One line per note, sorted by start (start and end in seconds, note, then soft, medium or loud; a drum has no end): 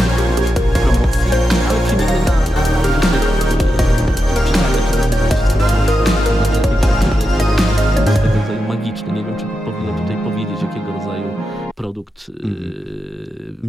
0.00 0.13 G4 loud
0.09 0.35 A#1 loud
0.09 0.35 F4 medium
0.09 0.35 A#4 medium
0.09 0.35 C5 medium
0.09 0.35 C#5 medium
0.09 0.35 G#5 medium
0.09 0.35 G#6 medium
0.18 0.35 G4 medium
0.18 closed hi-hat medium
0.37 0.73 A#1 loud
0.37 0.73 F4 loud
0.37 0.54 G4 medium
0.37 0.73 A#4 medium
0.37 0.73 C5 medium
0.37 0.73 C#5 medium
0.37 0.73 G#5 loud
0.37 0.73 G#6 loud
0.37 closed hi-hat medium
0.47 closed hi-hat medium
0.56 0.73 A#4 medium
0.56 kick loud
0.56 closed hi-hat medium
0.75 1.02 A#1 loud
0.75 0.92 F4 medium
0.75 0.92 A#4 medium
0.75 0.92 C5 medium
0.75 0.92 C#5 medium
0.75 1.00 F5 loud
0.75 0.92 G#5 loud
0.75 0.92 G#6 medium
0.75 kick loud
0.75 closed hi-hat medium
0.75 ride soft
0.94 closed hi-hat medium
1.04 1.30 A#1 loud
1.04 1.30 F4 loud
1.04 1.30 A#4 medium
1.04 1.30 C5 medium
1.04 1.30 C#5 medium
1.04 1.30 G#5 loud
1.04 1.30 G#6 loud
1.04 kick medium
1.13 closed hi-hat medium
1.32 1.59 A#1 loud
1.32 1.59 F4 medium
1.32 1.59 A#4 medium
1.32 1.59 C5 medium
1.32 1.65 C5 loud
1.32 1.59 C#5 medium
1.32 1.59 G5 medium
1.32 1.59 G6 medium
1.32 closed hi-hat medium
1.51 snare loud
1.51 closed hi-hat medium
1.51 ride soft
1.61 1.97 A#1 medium
1.61 1.87 F4 medium
1.61 1.87 A#4 medium
1.61 1.87 C5 medium
1.61 1.87 C#5 medium
1.61 1.87 G#5 medium
1.61 1.87 G#6 medium
1.70 1.87 C5 medium
1.70 closed hi-hat medium
1.89 2.06 C#5 medium
1.89 closed hi-hat medium
1.99 2.25 D#1 loud
1.99 2.25 D#4 medium
1.99 2.25 G4 medium
1.99 2.25 A#4 medium
1.99 2.25 C#5 medium
1.99 2.25 A#5 medium
1.99 2.25 A#6 loud
1.99 closed hi-hat medium
2.08 2.25 F5 medium
2.08 closed hi-hat medium
2.27 2.54 D#1 loud
2.27 2.44 D#4 medium
2.27 2.44 G4 medium
2.27 2.44 A#4 medium
2.27 2.44 C#5 medium
2.27 2.52 C#5 loud
2.27 2.44 G5 medium
2.27 2.44 G6 medium
2.27 kick loud
2.27 closed hi-hat medium
2.27 ride soft
2.46 closed hi-hat medium
2.56 2.82 D#1 loud
2.56 2.82 D#4 loud
2.56 2.82 G4 medium
2.56 2.82 A#4 medium
2.56 2.82 C#5 medium
2.56 2.82 G5 loud
2.56 2.82 G6 loud
2.65 closed hi-hat medium
2.84 3.11 D#1 loud
2.84 3.10 D#4 medium
2.84 3.10 G4 medium
2.84 3.17 G4 loud
2.84 3.10 A#4 medium
2.84 3.10 C#5 medium
2.84 3.10 F5 medium
2.84 3.10 F6 medium
2.84 closed hi-hat medium
3.03 snare loud
3.03 closed hi-hat medium
3.03 ride soft
3.13 3.39 D#1 loud
3.13 3.39 D#4 medium
3.13 3.39 G4 medium
3.13 3.39 A#4 medium
3.13 3.39 C#5 medium
3.13 3.39 G5 medium
3.13 3.39 G6 medium
3.22 3.38 G#4 medium
3.22 closed hi-hat medium
3.41 3.77 D#1 loud
3.41 3.77 D#4 medium
3.41 3.77 G4 medium
3.41 3.57 G#4 medium
3.41 3.77 A#4 medium
3.41 3.77 C#5 medium
3.41 3.77 G5 loud
3.41 3.77 G6 loud
3.41 closed hi-hat medium
3.51 closed hi-hat medium
3.60 3.76 C5 medium
3.60 kick loud
3.60 closed hi-hat medium
3.79 4.06 D#1 loud
3.79 3.96 D#4 medium
3.79 3.96 G4 medium
3.79 3.96 A#4 medium
3.79 3.96 C#5 medium
3.79 4.04 D#5 loud
3.79 3.96 G5 loud
3.79 3.96 G6 medium
3.79 kick loud
3.79 closed hi-hat medium
3.79 ride soft
3.98 closed hi-hat medium
4.08 4.34 D#1 loud
4.08 4.34 D#4 loud
4.08 4.34 G4 medium
4.08 4.34 A#4 medium
4.08 4.34 C#5 medium
4.08 4.34 G5 loud
4.08 4.34 G6 loud
4.08 kick medium
4.17 closed hi-hat medium
4.36 4.63 D#1 loud
4.36 4.62 D#4 medium
4.36 4.62 G4 medium
4.36 4.62 A#4 medium
4.36 4.69 A#4 loud
4.36 4.62 C#5 medium
4.36 4.62 F5 medium
4.36 4.62 F6 medium
4.36 closed hi-hat medium
4.55 snare loud
4.55 closed hi-hat medium
4.55 ride soft
4.65 4.91 D#1 loud
4.65 4.91 D#4 medium
4.65 4.91 G4 medium
4.65 4.91 A#4 medium
4.65 4.91 C#5 medium
4.65 4.91 G5 medium
4.65 4.91 G6 medium
4.74 4.91 A#4 medium
4.74 closed hi-hat medium
4.93 5.29 D#1 loud
4.93 5.29 D#4 medium
4.93 5.29 G4 medium
4.93 5.29 A#4 medium
4.93 5.10 A#4 medium
4.93 5.29 C#5 medium
4.93 5.29 G5 loud
4.93 5.29 G6 loud
4.93 closed hi-hat medium
5.03 closed hi-hat medium
5.12 5.28 C#5 medium
5.12 closed hi-hat medium
5.31 5.58 G#1 loud
5.31 5.48 D#4 medium
5.31 5.48 F4 medium
5.31 5.48 G#4 medium
5.31 5.48 C5 medium
5.31 5.56 D#5 loud
5.31 5.48 F5 medium
5.31 5.48 F6 loud
5.31 kick loud
5.31 closed hi-hat medium
5.31 ride soft
5.50 closed hi-hat medium
5.60 5.86 G#1 loud
5.60 5.86 D#4 loud
5.60 5.86 F4 medium
5.60 5.86 G#4 medium
5.60 5.86 C5 medium
5.60 5.86 F5 loud
5.60 5.86 F6 loud
5.69 closed hi-hat medium
5.88 6.15 G#1 loud
5.88 6.14 D#4 medium
5.88 6.14 F4 medium
5.88 6.14 G#4 medium
5.88 6.21 A#4 loud
5.88 6.14 C5 medium
5.88 6.14 D#5 medium
5.88 6.14 D#6 medium
5.88 closed hi-hat medium
6.07 snare loud
6.07 closed hi-hat medium
6.07 ride soft
6.16 6.43 G#1 loud
6.16 6.43 D#4 medium
6.16 6.43 F4 medium
6.16 6.43 G#4 medium
6.16 6.43 C5 medium
6.16 6.43 F5 medium
6.16 6.43 F6 medium
6.26 6.42 A#4 medium
6.26 closed hi-hat medium
6.45 6.81 G#1 loud
6.45 6.81 D#4 medium
6.45 6.81 F4 medium
6.45 6.81 G#4 medium
6.45 6.61 A#4 medium
6.45 6.81 C5 medium
6.45 6.81 F5 loud
6.45 6.81 F6 loud
6.45 closed hi-hat medium
6.55 closed hi-hat medium
6.64 6.80 C#5 medium
6.64 kick loud
6.64 closed hi-hat medium
6.83 7.10 G#1 loud
6.83 7.00 D#4 medium
6.83 7.00 F4 medium
6.83 7.00 G#4 medium
6.83 7.00 C5 medium
6.83 7.00 F5 medium
6.83 7.07 G#5 loud
6.83 7.00 F6 loud
6.83 kick loud
6.83 closed hi-hat medium
6.83 ride medium
7.02 snare medium
7.02 closed hi-hat medium
7.11 7.38 G#1 loud
7.11 7.38 D#4 loud
7.11 7.38 F4 medium
7.11 7.38 G#4 medium
7.11 7.38 C5 medium
7.11 7.38 F5 loud
7.11 7.38 F6 loud
7.11 kick medium
7.21 closed hi-hat medium
7.40 7.67 G#1 loud
7.40 7.66 D#4 medium
7.40 7.66 F4 medium
7.40 7.66 G#4 medium
7.40 7.66 C5 medium
7.40 7.73 D#5 loud
7.40 7.66 D#5 medium
7.40 7.66 D#6 medium
7.40 closed hi-hat medium
7.59 snare loud
7.59 closed hi-hat medium
7.59 ride soft
7.68 8.05 G#1 medium
7.68 7.94 D#4 medium
7.68 7.94 F4 medium
7.68 7.95 G#4 medium
7.68 7.95 C5 medium
7.68 7.94 F5 medium
7.68 7.94 F6 medium
7.78 7.94 D#5 medium
7.78 closed hi-hat medium
7.96 8.13 C#5 medium
7.96 closed hi-hat medium
7.96 high tom medium
8.06 8.33 G#2 loud
8.06 8.32 D#4 medium
8.06 8.32 F4 medium
8.06 8.32 G#4 medium
8.06 8.32 C5 medium
8.06 8.32 G#5 medium
8.06 8.32 G#6 loud
8.06 closed hi-hat medium
8.06 high tom medium
8.16 8.32 C#5 medium
8.16 kick medium
8.16 closed hi-hat medium
8.26 mid tom medium
8.33 11.35 D#3 medium
8.33 9.07 F3 medium
8.33 9.08 G#3 medium
8.33 11.35 G#3 medium
8.33 9.08 C4 medium
8.33 9.09 D#4 medium
8.33 11.71 F4 medium
8.33 11.35 C5 medium
8.33 crash medium
8.37 9.09 G#4 medium
9.09 9.83 F3 medium
9.09 9.84 G#3 medium
9.09 9.84 C4 medium
9.09 9.85 D#4 medium
9.13 9.85 C5 medium
9.85 10.59 F3 medium
9.85 10.60 G#3 medium
9.85 10.60 C4 medium
9.85 10.61 D#4 medium
9.85 10.61 G#4 medium
10.61 11.35 F3 medium
10.61 11.36 G#3 medium
10.61 11.36 C4 medium
10.61 11.37 D#4 medium
10.61 11.37 G#4 medium
11.37 11.71 C#3 medium
11.37 11.71 F3 medium
11.37 11.71 G#3 medium
11.37 11.71 A#3 medium
11.37 11.71 C4 medium
11.37 11.71 C#4 medium
11.37 11.71 G#4 medium
11.37 11.71 A#4 medium